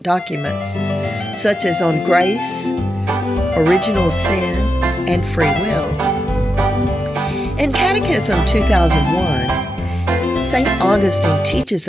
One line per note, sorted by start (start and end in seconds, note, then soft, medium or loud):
0.16 0.31 F5 medium
0.32 0.47 E5 medium
0.45 1.01 G2 medium
0.45 0.62 D5 medium
0.61 0.74 F5 medium
0.74 1.02 D3 medium
0.74 1.02 G3 medium
0.74 1.03 B3 medium
0.74 1.03 G4 medium
0.74 0.91 E5 medium
0.90 1.05 D5 medium
1.04 1.31 A2 medium
1.04 1.22 F5 medium
1.20 1.35 G5 medium
1.33 1.61 G2 medium
1.33 1.48 E5 medium
1.49 2.03 F5 loud
1.62 2.17 F2 medium
1.90 2.06 F3 medium
1.90 2.06 A3 medium
1.90 2.06 C4 medium
1.90 2.05 F4 medium
2.06 2.20 C4 soft
2.06 2.19 F4 medium
2.06 2.22 F5 loud
2.20 2.76 C3 medium
2.20 2.36 G5 loud
2.37 2.63 A5 medium
2.48 2.64 F3 medium
2.48 2.64 A3 medium
2.48 2.64 C4 medium
2.48 2.62 F4 medium
2.63 2.78 C4 soft
2.63 2.77 F4 medium
2.77 3.15 G1 medium
2.77 3.33 G2 medium
3.07 3.22 D3 medium
3.07 3.23 G3 medium
3.07 3.15 G3 medium
3.07 3.17 B3 medium
3.07 3.23 B3 medium
3.07 3.15 B3 medium
3.07 3.15 D4 medium
3.07 3.17 G4 medium
3.07 3.21 G4 medium
3.07 3.15 A4 medium
3.07 3.17 D5 medium
3.07 3.17 G5 loud
3.22 3.37 B3 medium
3.22 3.36 G4 medium
3.22 3.39 B4 medium
3.36 3.73 D2 medium
3.36 3.64 A2 medium
3.36 3.54 D5 loud
3.53 3.68 F5 medium
3.65 3.93 G2 medium
3.65 3.73 G3 medium
3.65 3.75 B3 medium
3.65 3.73 B3 medium
3.65 3.73 D4 medium
3.65 3.75 G4 medium
3.65 3.76 D5 medium
3.65 3.84 E5 medium
3.65 3.76 G5 medium
3.82 3.95 D5 loud
3.94 4.31 F1 medium
3.94 4.50 F2 medium
3.94 4.10 C5 loud
4.11 4.27 E5 medium
4.23 4.51 F3 medium
4.23 4.52 A3 medium
4.23 4.31 A3 medium
4.23 4.33 C4 medium
4.23 4.52 C4 medium
4.23 4.31 C4 medium
4.23 4.34 F4 medium
4.23 4.52 F4 medium
4.23 4.32 F4 medium
4.23 4.34 C5 medium
4.23 4.40 D5 loud
4.23 4.34 A5 loud
4.41 4.53 C5 medium
4.53 4.89 C2 medium
4.53 5.09 C3 medium
4.53 4.95 C5 medium
4.81 4.97 F3 medium
4.81 4.97 A3 medium
4.81 4.89 A3 medium
4.81 4.91 C4 medium
4.81 4.98 C4 medium
4.81 4.90 C4 medium
4.81 4.92 F4 medium
4.81 4.96 F4 medium
4.81 4.90 F4 medium
4.81 4.92 C5 loud
4.81 4.92 A5 medium
4.97 5.12 C4 soft
4.97 5.11 F4 medium
5.11 5.48 G1 loud
5.11 5.67 G2 medium
5.40 5.68 D3 medium
5.40 5.69 G3 medium
5.40 5.48 G3 medium
5.40 5.50 B3 medium
5.40 5.48 B3 medium
5.40 5.69 B3 medium
5.40 5.48 D4 medium
5.40 5.50 G4 medium
5.40 5.69 G4 medium
5.40 5.50 D5 loud
5.40 5.57 F5 loud
5.40 5.50 G5 loud
5.55 5.67 E5 medium
5.68 6.06 D2 medium
5.68 5.97 D3 medium
5.68 5.85 D5 medium
5.84 5.97 B4 medium
5.97 6.26 D3 soft
5.97 6.06 G3 medium
5.97 6.27 G3 medium
5.97 6.08 B3 medium
5.97 6.27 B3 medium
5.97 6.06 B3 medium
5.97 6.06 D4 medium
5.97 6.09 G4 medium
5.97 6.27 G4 medium
5.97 6.25 A4 medium
5.97 6.09 D5 medium
5.97 6.09 G5 loud
6.27 6.65 G1 loud
6.27 6.83 G2 medium
6.27 6.54 B4 medium
6.56 6.72 D3 medium
6.56 6.72 G3 medium
6.56 6.64 G3 medium
6.56 6.67 B3 medium
6.56 6.73 B3 medium
6.56 6.65 B3 medium
6.56 6.65 D4 medium
6.56 6.67 G4 medium
6.56 6.71 G4 medium
6.56 6.83 D5 medium
6.56 6.67 D5 medium
6.56 6.67 G5 loud
6.72 6.87 B3 soft
6.72 6.85 G4 medium
6.85 7.23 D2 medium
6.85 7.13 D3 medium
6.85 7.27 D5 medium
7.15 7.30 D3 soft
7.15 7.22 G3 medium
7.15 7.31 G3 medium
7.15 7.25 B3 medium
7.15 7.31 B3 medium
7.15 7.23 B3 medium
7.15 7.23 D4 medium
7.15 7.25 G4 medium
7.15 7.30 G4 medium
7.15 7.25 D5 loud
7.15 7.25 G5 medium
7.31 7.45 B3 soft
7.31 7.44 G4 medium
7.44 7.81 G1 medium
7.44 8.00 G2 medium
7.73 7.88 D3 medium
7.73 7.88 G3 medium
7.73 7.81 G3 medium
7.73 7.83 B3 medium
7.73 7.81 B3 medium
7.73 7.89 B3 medium
7.73 7.81 D4 medium
7.73 7.83 G4 medium
7.73 7.87 G4 medium
7.73 7.90 A4 medium
7.73 7.83 D5 medium
7.73 7.83 G5 loud
7.88 8.03 B3 medium
7.88 8.02 G4 medium
7.88 8.03 B4 medium
8.01 8.27 A1 medium
8.01 8.30 D3 loud
8.01 8.19 D5 medium
8.17 8.31 F5 medium
8.31 8.56 B1 medium
8.31 8.59 D3 medium
8.31 8.60 G3 medium
8.31 8.39 G3 medium
8.31 8.41 B3 medium
8.31 8.60 B3 medium
8.31 8.39 B3 medium
8.31 8.39 D4 medium
8.31 8.42 G4 medium
8.31 8.60 G4 medium
8.31 8.42 D5 loud
8.31 8.46 E5 medium
8.31 8.42 G5 medium
8.47 8.62 D5 medium
8.61 8.98 C2 loud
8.61 9.16 C3 medium
8.61 8.78 E5 loud
8.76 8.90 G5 medium
8.89 9.04 E3 medium
8.89 9.05 G3 medium
8.89 8.97 G3 medium
8.89 9.00 C4 medium
8.89 9.05 C4 medium
8.89 8.97 C4 medium
8.89 9.00 E4 medium
8.89 9.04 E4 medium
8.89 8.98 E4 medium
8.89 9.00 C5 medium
8.89 9.05 G5 loud
8.89 9.00 G5 medium
9.05 9.19 C4 soft
9.05 9.18 E4 medium
9.05 9.18 A5 loud
9.19 9.44 D2 medium
9.19 9.47 A2 medium
9.19 9.61 G5 loud
9.48 9.73 E2 medium
9.48 9.76 G2 medium
9.48 9.56 G3 medium
9.48 9.58 C4 medium
9.48 9.56 C4 medium
9.48 9.58 E4 medium
9.48 9.56 E4 medium
9.48 9.58 C5 medium
9.48 9.58 G5 medium
9.78 10.33 F2 medium
9.78 10.15 F2 medium
10.07 10.22 F3 medium
10.07 10.22 A3 medium
10.07 10.14 A3 medium
10.07 10.16 C4 medium
10.07 10.22 C4 medium
10.07 10.14 C4 medium
10.07 10.17 F4 medium
10.07 10.14 F4 medium
10.07 10.21 F4 medium
10.07 10.24 B4 medium
10.07 10.17 C5 loud
10.07 10.17 A5 loud
10.22 10.36 C4 medium
10.22 10.35 F4 medium
10.22 10.37 C5 medium
10.36 10.72 C2 medium
10.36 10.91 C3 medium
10.36 10.51 E5 loud
10.51 10.64 F5 loud
10.64 10.80 F3 medium
10.64 10.80 A3 medium
10.64 10.72 A3 medium
10.64 10.75 C4 medium
10.64 10.81 C4 medium
10.64 10.73 C4 medium
10.64 10.75 F4 medium
10.64 10.73 F4 medium
10.64 10.79 F4 medium
10.64 10.75 C5 loud
10.64 10.79 E5 medium
10.64 10.75 A5 medium
10.80 10.94 C4 soft
10.80 10.93 F4 medium
10.80 11.63 D5 loud
10.94 11.31 G2 medium
10.94 11.50 G2 medium
11.23 11.51 D3 medium
11.23 11.31 G3 medium
11.23 11.51 G3 medium
11.23 11.33 B3 loud
11.23 11.31 B3 medium
11.23 11.52 B3 medium
11.23 11.31 D4 medium
11.23 11.33 G4 medium
11.23 11.52 G4 medium
11.23 11.33 D5 loud
11.23 11.34 G5 medium
11.52 11.63 D2 medium
11.52 11.63 D3 medium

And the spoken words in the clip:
documents, such as on grace, original sin, and free will. In Catechism 2001, St. Augustine teaches